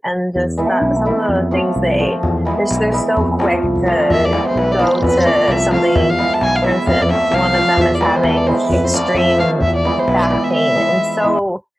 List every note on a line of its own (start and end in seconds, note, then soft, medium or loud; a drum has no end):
0.36 0.64 E2 medium
0.58 1.04 E3 medium
0.58 1.04 G#3 medium
0.58 0.76 B3 medium
0.58 0.76 E4 medium
0.82 1.10 B1 medium
1.05 1.34 E3 medium
1.05 1.34 G#3 medium
1.05 1.23 B3 soft
1.05 1.23 E4 medium
1.29 1.57 F2 medium
1.51 1.98 F3 medium
1.51 1.69 A3 medium
1.51 1.70 C4 medium
1.51 1.70 F4 medium
1.76 2.04 C2 medium
1.99 2.28 F3 medium
1.99 2.16 A3 medium
1.99 2.17 C4 medium
1.99 2.17 F4 medium
2.23 2.52 E2 medium
2.23 darbuka dum medium
2.38 darbuka tek soft
2.45 2.90 E3 medium
2.45 2.92 G#3 medium
2.45 2.64 B3 medium
2.45 2.64 E4 medium
2.45 darbuka tek medium
2.71 2.99 B1 medium
2.71 darbuka tek medium
2.83 darbuka tek soft
2.92 3.22 E3 medium
2.92 3.22 G#3 medium
2.92 3.10 B3 medium
2.92 3.11 E4 medium
2.92 darbuka tek soft
3.17 3.45 F2 medium
3.17 darbuka dum medium
3.30 darbuka tek soft
3.39 3.84 F3 medium
3.39 3.57 A3 soft
3.39 3.57 C4 medium
3.39 3.58 F4 medium
3.39 darbuka tek medium
3.53 darbuka dum soft
3.63 3.92 C2 medium
3.63 darbuka dum soft
3.76 darbuka dum soft
3.85 4.15 F3 medium
3.85 4.03 A3 soft
3.85 4.03 C4 medium
3.85 4.04 F4 medium
3.85 darbuka tek medium
4.00 darbuka tek medium
4.10 4.38 E2 medium
4.10 4.26 E5 medium
4.10 darbuka dum medium
4.24 4.47 D5 medium
4.24 darbuka tek soft
4.31 4.78 E3 medium
4.31 4.78 G#3 medium
4.31 4.50 B3 medium
4.31 4.50 E4 medium
4.31 darbuka tek medium
4.48 4.60 C5 medium
4.55 4.83 B1 medium
4.55 4.73 B4 medium
4.55 darbuka tek medium
4.72 4.85 D5 medium
4.79 5.07 E3 medium
4.79 5.07 G#3 medium
4.79 4.97 B3 medium
4.79 4.97 E4 medium
4.79 darbuka tek medium
4.83 5.04 C5 medium
4.92 darbuka tek soft
5.02 5.30 F2 medium
5.02 5.19 B4 medium
5.02 darbuka dum medium
5.15 5.28 C5 medium
5.15 darbuka tek soft
5.24 5.70 F3 medium
5.24 5.42 A3 medium
5.24 5.42 C4 medium
5.24 5.43 F4 medium
5.24 5.53 D5 medium
5.24 darbuka tek medium
5.48 5.76 C2 medium
5.48 5.73 E5 medium
5.48 darbuka tek medium
5.71 6.00 F3 medium
5.71 5.88 A3 medium
5.71 5.89 C4 medium
5.71 5.89 F4 medium
5.71 5.97 F5 medium
5.71 darbuka tek medium
5.86 darbuka tek soft
5.95 6.23 E2 medium
5.95 6.11 E5 medium
5.95 darbuka dum medium
6.08 6.35 F5 medium
6.08 darbuka tek soft
6.17 6.63 E3 medium
6.17 6.64 G#3 medium
6.17 6.35 B3 medium
6.17 6.35 E4 medium
6.17 darbuka tek medium
6.34 6.45 A5 medium
6.41 6.69 B1 medium
6.41 6.57 G#5 loud
6.41 darbuka tek medium
6.56 6.65 F5 medium
6.64 6.92 E3 medium
6.64 6.92 G#3 medium
6.64 6.81 B3 medium
6.64 6.81 E4 medium
6.64 6.87 E5 medium
6.64 darbuka tek medium
6.77 darbuka tek soft
6.87 7.15 F2 medium
6.87 7.03 F5 medium
6.87 darbuka dum medium
7.01 7.12 D5 medium
7.01 darbuka tek soft
7.09 7.55 F3 medium
7.09 7.27 A3 medium
7.09 7.27 C4 medium
7.09 7.28 F4 medium
7.09 7.36 E5 medium
7.09 darbuka tek medium
7.22 darbuka tek soft
7.32 7.61 C2 medium
7.32 7.82 F5 loud
7.32 darbuka tek medium
7.45 darbuka tek soft
7.55 7.84 F3 medium
7.55 7.73 A3 medium
7.55 7.73 C4 medium
7.55 7.73 F4 medium
7.55 darbuka tek medium
7.68 darbuka tek soft
7.77 8.06 E2 medium
7.77 7.96 E5 medium
7.77 darbuka dum medium
7.92 8.17 D5 medium
7.92 darbuka tek soft
8.01 8.46 E3 medium
8.01 8.47 G#3 medium
8.01 8.19 B3 medium
8.01 8.19 E4 medium
8.01 darbuka tek medium
8.16 8.27 C5 medium
8.23 8.51 E2 medium
8.23 8.30 B4 medium
8.23 darbuka tek medium
8.29 8.34 A4 medium
8.29 8.38 B4 medium
8.37 8.48 D5 medium
8.46 8.75 E3 medium
8.46 8.75 G#3 medium
8.46 8.65 B3 medium
8.46 8.65 E4 medium
8.46 8.69 C5 medium
8.46 darbuka tek medium
8.61 darbuka tek soft
8.69 8.97 F2 medium
8.69 8.86 B4 medium
8.69 darbuka dum medium
8.84 8.96 C5 medium
8.84 darbuka tek soft
8.92 9.37 F3 medium
8.92 9.10 A3 soft
8.92 9.10 C4 medium
8.92 9.11 F4 medium
8.92 9.18 D5 medium
8.92 darbuka tek medium
9.14 9.42 F2 medium
9.14 9.39 E5 medium
9.14 darbuka tek medium
9.38 9.67 F3 medium
9.38 9.56 A3 medium
9.38 9.56 C4 medium
9.38 9.56 F4 medium
9.38 9.50 F5 medium
9.38 darbuka tek medium
9.52 darbuka tek soft
9.60 9.88 E2 medium
9.60 9.74 E5 medium
9.60 darbuka dum medium
9.76 10.00 D5 medium
9.76 darbuka tek soft
9.84 10.29 E3 medium
9.84 10.30 G#3 medium
9.84 10.02 B3 medium
9.84 10.02 E4 medium
9.84 darbuka tek medium
9.99 10.11 C5 medium
10.08 10.35 B1 medium
10.08 10.23 B4 medium
10.08 darbuka tek medium
10.22 10.45 D5 medium
10.30 10.59 E3 medium
10.30 10.59 G#3 soft
10.30 10.48 B3 medium
10.30 10.48 E4 medium
10.30 darbuka tek medium
10.43 10.52 E5 medium
10.43 darbuka tek soft
10.52 11.18 E5 medium
10.75 11.22 E3 medium
10.75 11.23 G#3 medium
10.75 10.93 B3 medium
10.75 10.93 E4 medium
11.23 11.39 E3 medium
11.23 11.39 G#3 medium
11.23 11.39 B3 medium
11.23 11.39 E4 medium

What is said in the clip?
and just mm-hmm. some of the things they they're, they're so quick to go to something for instance, one of them is having extreme back pain and so